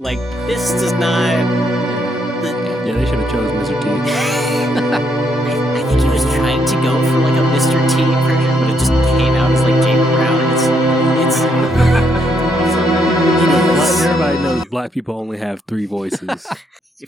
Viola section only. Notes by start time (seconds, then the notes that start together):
0.04 F#3 D4
2.97 D3 D4
5.90 E4
6.63 E3
8.81 E3 E4
11.75 F#3 E4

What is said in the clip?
Like this does not. yeah. Yeah, they should have chose Mr. T. I I think he was trying to go for like a Mr. T impression, but it just came out as like James Brown. It's it's That's awesome. it Look, is- black, everybody knows black people only have three voices: